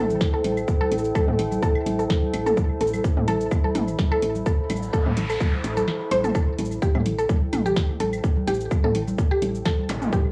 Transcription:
Already playing: A1 E4 A4 C5 G5
0.10 high conga, cabasa
0.21 kick, snare, cabasa
0.34 A4
0.44 A1, closed hi-hat, high conga
0.57 cabasa, claves
0.68 kick, cabasa
0.81 A4, high conga
0.92 A1, closed hi-hat, cabasa
0.98 cabasa
1.04 cabasa
1.15 A4, kick, high conga, cabasa, claves
1.28 A2, mid tom
1.39 A1, closed hi-hat
1.52 high conga, cabasa
1.62 A4, kick, cabasa
1.75 claves
1.86 A1, closed hi-hat, high conga, cabasa
1.99 A4, cabasa
2.10 kick, snare, cabasa
2.23 high conga
2.33 A1, closed hi-hat, claves
2.46 A4, mid tom, cabasa
2.57 kick, high conga, cabasa
2.80 A1 A4, closed hi-hat, cabasa
2.87 cabasa
2.93 high conga, cabasa, claves
2.99 B5
3.04 kick, cabasa
3.17 A2, mid tom
3.28 A1 A4, closed hi-hat, high conga
3.41 cabasa
3.51 kick, cabasa, claves
3.64 A4, high conga
3.75 A1, closed hi-hat, mid tom, cabasa
3.88 cabasa
3.99 kick, snare, high conga, cabasa
4.12 A4, claves
4.22 A1, closed hi-hat
4.35 high conga, cabasa
4.46 A4, kick, noise sweep, cabasa
4.70 A1, closed hi-hat, high conga, cabasa, claves
4.76 cabasa
4.82 cabasa
4.93 A4, kick, cabasa
5.06 A2, mid tom, high conga
5.17 A1, closed hi-hat, cabasa
5.30 A4, cabasa, claves
5.41 kick, high conga, cabasa
5.64 A1, closed hi-hat, cabasa
5.77 A4, high conga, cabasa
5.88 snare, cabasa, claves
6.11 A1 C5, closed hi-hat, high conga, cabasa
6.24 A4, mid tom, cabasa
6.35 A4, kick, cabasa, claves
6.59 A1, closed hi-hat, high conga, cabasa
6.65 cabasa
6.71 cabasa
6.76 G5
6.82 G4, kick, cabasa
6.95 A2, mid tom, high conga, claves
7.06 A1, closed hi-hat
7.19 A4, cabasa
7.29 kick, high conga, cabasa
7.53 A1, closed hi-hat, mid tom, cabasa, claves
7.66 G4, high conga, cabasa
7.77 kick, snare, cabasa
8.00 A1 A4, closed hi-hat, high conga
8.13 cabasa, claves
8.24 kick, cabasa
8.37 high conga
8.47 A1 G4, closed hi-hat, cabasa
8.54 cabasa
8.60 cabasa
8.71 kick, high conga, cabasa, claves
8.84 A2 A4, mid tom
8.95 A1, closed hi-hat
9.08 high conga, cabasa
9.18 kick, cabasa
9.31 G4, claves
9.42 A1, closed hi-hat, high conga, cabasa
9.55 cabasa
9.66 A4, kick, snare, cabasa
9.79 high conga
9.89 A1, closed hi-hat, zap, claves
10.02 mid tom, cabasa
10.13 G4, kick, high conga, cabasa

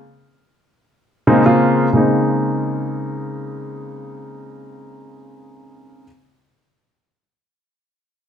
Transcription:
1.27 C#3 G#3 A#3 C4 D#4
1.46 C#3 G#3 A#3 C4 F4
1.93 C#3 G#3 A#3 C4 D#4

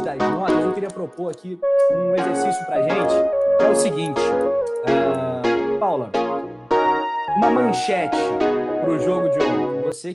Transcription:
Already playing: C#2
0.20 G#3 B3 D#4 F#4
0.48 G#2 G#3 B3 D#4 F#4
1.62 C#5
1.90 F#1
2.17 F3 A#3 C#4 G#4 F#5
2.33 F#1
2.75 A#1 D#5
2.89 A#3 C#4 F4 G#4
2.97 D5
3.03 F#2 D#5
3.33 C#5
3.46 F#1
3.59 G#1 A#3 C#4 F4 G#4
3.88 F1 G#4
4.16 F#1 A#3 C#4 F4 G#4 A#4
4.32 B4
4.44 F#1 C#5
4.61 A#4
4.87 F#1 A#3 C#4 F4 G#4
5.01 F#2
5.44 A#3 C#4 F4 G#4
5.57 C#2
6.14 A#1 A#3 C#4 F4 G#4
6.43 B1
6.71 C#4 D#4 F#4 A#4 A#5
6.86 B1
7.27 D#2 G#5
7.42 C#4 D#4 F#4 A#4
7.56 B2 F#5
7.84 F5
7.99 B1
8.12 C#2 C#4 D#4 F#4 A#4
8.40 C#2 B3 D#4 F#4 G#4 D#5
8.69 C#2
8.84 C#5
8.97 C#2 C#5
9.40 C#2 B3 D#4 F#4 G#4
9.53 C#3 B4
9.82 B4

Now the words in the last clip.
das notas, eu queria propor aqui um exercício pra gente, que é o seguinte. Uh, Paula, uma manchete para o jogo de ontem. Você